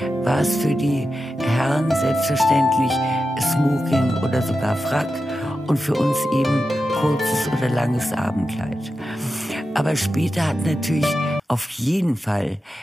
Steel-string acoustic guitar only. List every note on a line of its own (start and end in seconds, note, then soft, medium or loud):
0.00 0.34 C3 medium
0.00 0.36 G3 soft
0.00 0.36 A3 soft
0.00 0.37 F4 medium
0.37 0.77 G3 medium
0.37 0.77 A3 soft
0.37 0.78 F4 medium
0.87 1.86 C3 medium
1.38 2.19 C4 soft
1.38 2.19 D4 soft
1.38 2.19 E4 medium
1.89 2.87 G2 medium
2.40 3.21 C4 medium
2.40 3.21 D4 soft
2.40 3.21 E4 soft
2.90 3.88 C3 medium
3.41 4.23 E3 medium
3.41 4.22 C4 medium
3.41 4.22 D4 soft
3.92 4.90 G2 medium
4.42 4.92 C4 soft
4.42 4.92 D4 soft
4.42 4.93 E4 soft
4.93 5.33 C4 soft
4.93 5.34 D4 soft
4.93 5.34 E4 medium
5.43 6.42 D3 medium
5.94 6.75 A3 soft
5.94 6.76 D4 soft
5.94 6.76 F#4 medium
6.46 7.44 A2 medium
6.95 7.76 A3 medium
6.95 7.77 D4 soft
6.95 7.77 F#5 medium
7.46 8.45 D3 medium
7.97 8.78 A3 medium
7.97 8.78 D4 soft
7.97 8.79 F#5 medium
8.48 9.46 A2 medium
8.99 9.48 A3 soft
8.99 9.48 D4 soft
8.99 9.49 F#4 medium
9.49 9.90 A3 soft
9.49 9.90 D4 soft
9.49 9.90 F#4 soft
10.00 10.98 G2 medium
10.52 11.32 G3 soft
10.52 11.33 A#3 soft
10.52 11.33 D4 soft
11.02 11.40 D3 medium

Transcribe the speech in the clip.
war es für die Herren selbstverständlich Smoking oder sogar Frack und für uns eben kurzes oder langes Abendkleid. Aber später hat natürlich auf jeden Fall